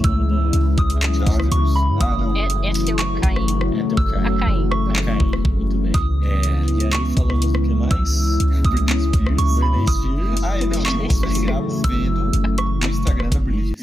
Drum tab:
HH |x---x-xxx-x-x---|x---x-xxx-x-x---|----------------|x---x-xxx-x-x---|
CP |--------x-------|--------x-------|--------x-------|--------x-------|
SD |-----------r----|-----------r-r--|------r----r----|-----------r-r--|
BD |o-----o---o-----|o---------o-----|o---------o-o---|o---------o-----|

HH |x---x-xxx-x-x---|x---x-xxx-x-x---|x---x-x-x-x-x---|
CP |--------x-------|--------x-------|--------x-------|
SD |-----------r----|-----------r-r--|------r----r----|
BD |o-----o---o-----|o---------o-----|o---------o-o---|